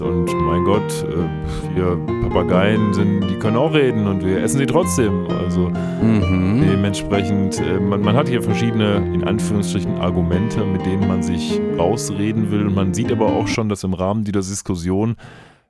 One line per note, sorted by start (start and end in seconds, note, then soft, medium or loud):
0.00 0.73 F2 medium
0.00 0.73 F3 medium
0.00 0.50 C4 soft
0.00 0.27 A#4 medium
0.05 0.71 F4 soft
0.27 0.72 C3 medium
0.27 0.73 C5 loud
0.51 0.71 C4 soft
0.73 1.62 D#3 medium
0.73 1.17 G3 soft
0.73 1.85 A#3 soft
0.73 2.07 D#4 soft
0.73 1.18 A#4 loud
1.18 2.05 G3 medium
1.18 2.09 G4 medium
1.63 2.05 D#3 medium
1.86 3.43 A#3 soft
2.08 3.41 A#2 medium
2.08 2.30 F4 loud
2.31 2.98 G#4 medium
2.52 2.97 F3 medium
2.52 2.75 A#4 medium
2.76 2.98 C5 loud
2.98 3.41 F3 medium
2.98 3.21 A#4 loud
3.22 3.44 D5 loud
3.44 4.80 D#3 medium
3.44 3.88 D#4 soft
3.44 3.66 G4 soft
3.44 3.89 A#4 soft
3.44 4.60 D#5 loud
3.68 4.59 G4 soft
3.89 4.80 D#4 medium
3.89 4.12 A#4 soft
4.13 4.81 A#4 soft
4.36 4.80 A#3 medium
4.60 4.80 G4 soft
4.83 6.21 F2 medium
4.83 5.52 C5 loud
5.07 5.98 G#4 soft
5.29 6.21 F3 medium
5.29 5.75 D#5 loud
5.53 6.18 C5 soft
5.75 6.21 C3 medium
5.75 6.21 F5 loud
5.99 6.19 G#4 soft
6.21 7.53 D#3 medium
6.21 6.67 D5 loud
6.44 7.54 G4 soft
6.66 7.79 D#4 medium
6.66 7.12 D#5 loud
6.90 7.54 A#4 soft
7.11 7.53 A#3 medium
7.11 7.57 F5 loud
7.56 8.89 A#2 medium
7.56 8.02 G#4 loud
7.79 8.24 D#4 soft
8.01 8.45 F3 medium
8.01 8.93 A#4 medium
8.24 8.70 D#4 soft
8.47 8.89 F3 medium
8.47 8.93 G4 medium
8.70 8.94 D#4 soft
8.92 10.32 F2 medium
8.92 9.37 F3 soft
8.92 9.37 D#4 soft
8.92 10.33 F4 medium
9.38 10.32 F3 medium
9.38 9.61 D#4 soft
9.62 10.07 D#4 soft
9.85 10.31 C3 medium
10.08 10.29 D#4 soft
10.32 11.67 D#3 medium
10.32 10.99 G3 loud
10.55 10.78 A#3 loud
10.79 11.02 C4 loud
11.00 11.47 G3 medium
11.00 11.70 A#3 loud
11.49 12.36 G#3 loud
11.69 13.02 D3 medium
12.15 12.81 D4 medium
12.37 13.05 F3 medium
12.60 13.04 A#3 medium
12.82 13.05 D4 medium
13.04 13.55 G#2 medium
13.04 13.49 C4 loud
13.27 13.55 D4 loud
13.50 13.55 C4 loud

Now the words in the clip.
Und mein Gott, äh, hier Papageien sind, die können auch reden und wir essen sie trotzdem. Also Mhm. Dementsprechend, äh, man, man hat hier verschiedene, in Anführungsstrichen, Argumente, mit denen man sich rausreden will. Und man sieht aber auch schon, dass im Rahmen dieser Diskussion